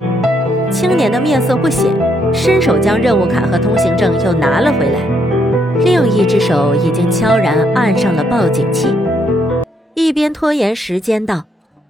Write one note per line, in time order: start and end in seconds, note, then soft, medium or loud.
0.00 0.23 B2 medium
0.00 0.23 E3 loud
0.00 0.23 F#3 medium
0.00 0.23 B3 loud
0.00 0.20 B4 medium
0.00 0.23 B4 medium
0.23 1.33 C3 medium
0.23 0.41 E5 loud
0.45 1.55 E3 medium
0.45 0.87 A4 medium
0.68 1.77 G3 medium
0.90 2.00 B3 loud
0.90 1.31 B4 medium
1.12 2.00 C4 medium
1.34 1.99 C3 medium
1.34 1.75 A4 medium
1.56 2.00 E3 medium
1.78 2.00 G3 medium
1.78 1.95 G4 medium
2.00 3.09 E2 loud
2.00 2.17 E5 medium
2.22 3.31 B2 medium
2.22 2.39 A4 medium
2.44 3.54 E3 medium
2.44 2.61 B4 medium
2.66 3.76 G3 medium
2.66 2.83 G4 medium
2.88 3.98 B3 medium
3.10 3.75 E2 medium
3.10 3.72 B4 medium
3.32 3.98 B2 loud
3.55 4.19 E3 medium
3.76 4.85 E2 medium
3.76 3.93 E5 loud
3.99 5.07 B2 medium
3.99 4.40 A4 medium
4.20 5.30 E3 medium
4.42 5.53 G3 medium
4.42 4.84 B4 medium
4.65 5.53 B3 medium
4.86 5.53 E2 medium
4.86 5.28 A4 medium
5.08 5.52 B2 medium
5.31 5.53 E3 medium
5.31 5.48 G4 medium
5.53 6.62 B2 medium
5.53 5.70 B4 medium
5.75 6.84 E3 medium
5.75 5.92 A4 medium
5.97 7.06 F#3 medium
5.97 6.14 B4 medium
6.19 7.29 B3 loud
6.19 6.36 A4 medium
6.41 7.29 B4 medium
6.63 7.29 B2 medium
6.63 7.25 B4 medium
6.85 7.29 E3 loud
7.07 7.29 F#3 medium
7.29 8.39 C3 medium
7.29 7.46 E5 loud
7.51 8.61 E3 medium
7.51 7.93 A4 medium
7.73 8.83 G3 medium
7.96 9.06 B3 loud
7.96 8.37 B4 medium
8.18 9.06 C4 medium
8.40 9.05 C3 medium
8.40 8.81 A4 medium
8.62 9.06 E3 medium
8.84 9.06 G3 medium
8.84 9.01 G4 medium
9.06 9.64 E2 medium
9.06 9.23 E5 medium
9.28 9.64 B2 medium
9.28 9.45 A4 medium
9.50 9.64 E3 medium
9.50 9.64 B4 medium